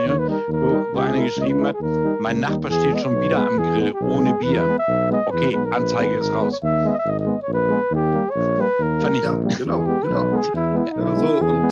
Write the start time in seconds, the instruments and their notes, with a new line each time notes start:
0.05 tuba D#2, flugelhorn C#5
0.19 flugelhorn B4
0.27 euphonium G3, trombone D#4, flugelhorn A#4
0.48 tuba D#2
0.52 flugelhorn A#4
0.71 euphonium G3, trombone D#4
0.92 tuba C#2, flugelhorn G4
1.07 flugelhorn G#4
1.15 euphonium G#3, trombone E4
1.19 flugelhorn A#4
1.37 tuba C#2, flugelhorn D#5
1.44 flugelhorn C#5
1.49 flugelhorn B4
1.59 euphonium G#3, trombone E4
1.73 flugelhorn G#4
1.81 tuba D#2, flugelhorn A#4
2.04 euphonium G3, trombone D#4
2.27 tuba C#2
2.47 tuba D#2, euphonium G3, trombone D#4
2.69 tuba E2, flugelhorn G#4
2.91 euphonium G#3, trombone B3, flugelhorn D#5
3.03 flugelhorn C#5
3.13 tuba B1
3.36 euphonium G#3, trombone B3, flugelhorn B4
3.56 tuba E2, flugelhorn G#4
3.79 euphonium G#3, trombone B3, flugelhorn G#4
3.93 flugelhorn G4
4.01 tuba B1, flugelhorn G#4
4.24 euphonium G#3, trombone B3
4.43 tuba E2, flugelhorn B4
4.53 flugelhorn A#4
4.58 flugelhorn B4
4.66 euphonium G#3, trombone B3
4.78 flugelhorn E5
4.88 tuba B1
5.10 euphonium G#3, trombone B3, flugelhorn D#5
5.30 tuba E2, flugelhorn B4
5.52 tuba B1, euphonium G#3, trombone B3, flugelhorn B4
5.65 flugelhorn A#4
5.74 tuba A#1, flugelhorn B4
5.97 tuba G#1, euphonium G#3, trombone B3
6.20 tuba G#1, flugelhorn A#4
6.40 euphonium G#3, trombone B3, flugelhorn B4
6.52 flugelhorn C#5
6.63 tuba D#2, flugelhorn E5
6.84 euphonium G#3, trombone B3, flugelhorn D#5
6.89 flugelhorn D#5 E5
6.98 flugelhorn E5
7.05 tuba G#1, flugelhorn D#5
7.19 flugelhorn D#5
7.25 euphonium G#3, trombone B3
7.42 flugelhorn C#5
7.48 tuba A#1
7.54 flugelhorn B4
7.69 euphonium G#3, trombone B3
7.91 tuba D#2
7.95 flugelhorn G4
8.14 euphonium G3, trombone A#3
8.31 flugelhorn C#5
8.35 tuba A#1
8.57 euphonium G3, trombone A#3, flugelhorn B4
8.79 tuba D#2, flugelhorn A#4
9.00 euphonium G3, trombone A#3
9.23 tuba A#1
9.43 euphonium G3, trombone A#3
9.67 tuba E2, flugelhorn G4
9.78 flugelhorn G#4
9.86 euphonium G#3, trombone B3, flugelhorn G4
10.04 flugelhorn B4
10.10 tuba B1
10.31 euphonium G#3, trombone B3
10.36 flugelhorn G#4
10.54 tuba E2, flugelhorn E4
10.72 euphonium G#3, trombone B3
10.78 flugelhorn E4
10.92 flugelhorn D#4
10.96 tuba B1
11.01 flugelhorn E4
11.14 euphonium G#3
11.19 trombone B3
11.40 tuba E2, flugelhorn G#4
11.61 euphonium G#3, trombone B3